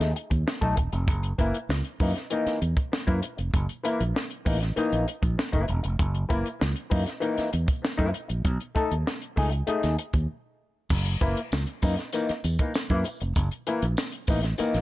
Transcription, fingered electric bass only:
0.00 0.12 D#2 medium
0.31 0.43 D#2 medium
0.62 0.74 B1 medium
0.78 0.90 E1 medium
0.93 1.08 F1 medium
1.08 1.32 F#1 loud
1.39 1.51 F#1 medium
1.69 1.81 C#2 medium
2.00 2.12 F#2 medium
2.46 muted fingered electric bass stroke soft
2.62 2.74 E2 medium
3.08 3.20 F#2 loud
3.39 3.50 F1 medium
3.54 3.66 F#1 loud
4.01 4.12 A#1 medium
4.46 4.70 A1 medium
4.77 muted fingered electric bass stroke soft
4.93 5.04 A#1 medium
5.23 5.35 A#1 medium
5.54 5.65 F#1 medium
5.69 5.81 E1 medium
5.85 5.96 F1 medium
6.00 6.23 F#1 loud
6.30 6.42 F#1 medium
6.62 6.73 C#2 medium
6.92 7.04 F#2 medium
7.38 muted fingered electric bass stroke soft
7.54 7.65 E2 medium
7.99 8.11 F#2 medium
8.30 8.42 A#1 medium
8.45 8.57 B1 loud
8.92 9.03 D#2 medium
9.38 9.61 C#2 medium
9.68 muted fingered electric bass stroke soft
9.84 9.96 D#2 medium
10.14 10.26 D#2 medium
10.91 11.15 F#1 loud
11.22 11.34 F#1 medium
11.53 11.64 C#2 loud
11.83 11.95 F#2 medium
12.30 muted fingered electric bass stroke soft
12.44 12.56 E2 medium
12.90 13.02 F#2 medium
13.21 13.33 F1 medium
13.36 13.48 F#1 loud
13.82 13.94 A#1 medium
14.28 14.52 A1 medium
14.60 muted fingered electric bass stroke soft
14.75 14.81 A#1 medium

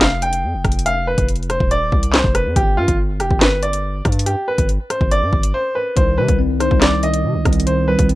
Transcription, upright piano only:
0.01 0.20 F5 medium
0.22 0.82 G5 medium
0.86 1.05 F5 medium
1.07 1.27 B4 medium
1.50 1.69 C5 medium
1.71 2.11 D5 medium
2.13 2.33 C5 medium
2.35 2.54 B4 medium
2.56 2.75 G4 medium
2.77 2.97 F4 medium
3.20 3.39 G4 medium
3.41 3.60 B4 medium
3.63 4.23 D5 medium
4.26 4.46 G4 medium
4.48 4.67 B4 medium
4.90 5.09 C5 medium
5.12 5.51 D5 medium
5.54 5.73 C5 medium
5.75 5.94 B4 medium
5.97 6.16 C5 medium
6.18 6.37 B4 medium
6.60 6.80 C5 medium
6.82 7.01 D5 medium
7.03 7.63 D#5 medium
7.67 7.86 C5 medium
7.88 8.07 B4 medium

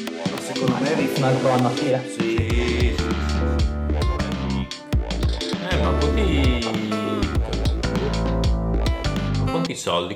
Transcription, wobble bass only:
0.07 0.53 E2 loud
0.86 1.27 A1 medium
1.29 1.87 G1 loud
2.50 2.96 D2 medium
3.89 4.17 D2 loud
4.93 5.38 A1 medium
5.71 6.12 D2 loud
6.13 6.29 C2 loud
6.31 6.59 D2 medium
7.35 7.81 A1 medium
8.74 9.01 A1 loud

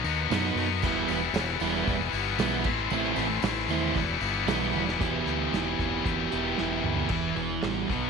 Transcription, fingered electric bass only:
0.04 0.27 D#2 medium
0.31 0.54 F#2 medium
0.55 0.85 F#2 medium
0.83 1.06 E1 medium
1.09 1.32 E1 medium
1.33 1.57 E1 medium
1.60 1.83 E1 medium
1.87 2.10 E1 loud
2.13 2.36 G1 medium
2.38 2.65 B1 medium
2.65 2.88 A1 medium
2.91 3.14 A1 loud
3.17 3.40 A1 medium
3.42 3.66 A1 loud
3.68 3.91 D#2 medium
3.96 4.19 E1 loud
4.21 4.44 G1 medium
4.48 4.71 B1 medium
4.74 5.00 E1 medium
5.01 5.21 E1 medium
5.26 5.47 D2 medium
5.52 5.73 E1 medium
5.79 6.00 E1 medium
6.06 6.26 E1 medium
6.33 6.53 E1 medium
6.59 6.79 E1 medium
6.84 7.05 D2 medium
7.09 7.31 E1 medium
7.35 7.57 E1 medium
7.63 7.84 A1 medium
7.89 8.10 B1 medium

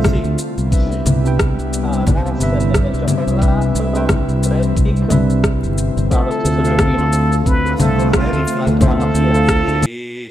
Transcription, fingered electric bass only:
0.00 0.17 C2 medium
0.24 0.35 D2 medium
0.58 1.01 C2 medium
1.06 1.52 C2 medium
1.59 2.02 C2 medium
2.07 2.34 C2 medium
2.40 2.87 G1 medium
2.93 3.05 C2 medium
3.27 3.70 C2 medium
3.75 4.22 C2 loud
4.29 4.72 C2 loud
4.77 5.04 C2 medium
5.10 5.65 C2 medium
5.63 5.88 G1 medium
5.97 6.08 G1 medium
6.45 6.91 D2 medium
6.98 7.41 D2 loud
7.46 7.74 D2 medium
7.80 8.26 C2 medium
8.33 8.44 D2 medium
8.67 9.10 D2 medium
9.14 9.61 D2 medium
9.68 9.86 D2 medium

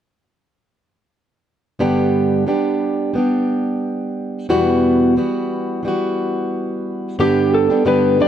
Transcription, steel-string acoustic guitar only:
1.79 2.47 G2 medium
1.79 2.47 D3 medium
1.79 2.46 G3 medium
1.79 2.47 B3 medium
1.79 2.47 D4 medium
1.79 2.48 G4 medium
2.47 3.13 G3 soft
2.47 3.15 B3 medium
2.47 3.15 D4 medium
2.47 3.18 G4 medium
3.14 4.49 G3 soft
3.14 4.50 B3 medium
3.14 4.50 D4 medium
3.18 4.50 G4 medium
4.49 5.17 E2 medium
4.49 5.17 B2 medium
4.49 5.15 E3 medium
4.49 5.17 G3 medium
4.49 5.17 B3 medium
4.49 5.17 F#4 medium
5.16 5.82 E3 soft
5.16 5.84 G3 medium
5.16 5.85 B3 medium
5.16 5.85 F#4 medium
5.83 7.18 E3 soft
5.83 7.19 G3 medium
5.83 7.20 B3 medium
5.88 7.20 F#4 medium
7.19 7.70 G2 medium
7.19 7.70 D3 medium
7.19 7.70 G3 medium
7.19 7.70 B3 medium
7.19 7.69 D4 medium
7.19 7.69 G4 medium
7.70 7.85 G3 soft
7.70 7.85 B3 soft
7.70 7.85 D4 soft
7.70 7.85 G4 soft
7.85 8.19 G2 medium
7.85 8.20 D3 medium
7.85 8.18 G3 medium
7.85 8.19 B3 medium
7.85 8.19 D4 medium
7.85 8.20 G4 medium
8.19 8.28 G3 soft
8.19 8.28 B3 medium
8.19 8.28 D4 medium
8.19 8.28 G4 medium

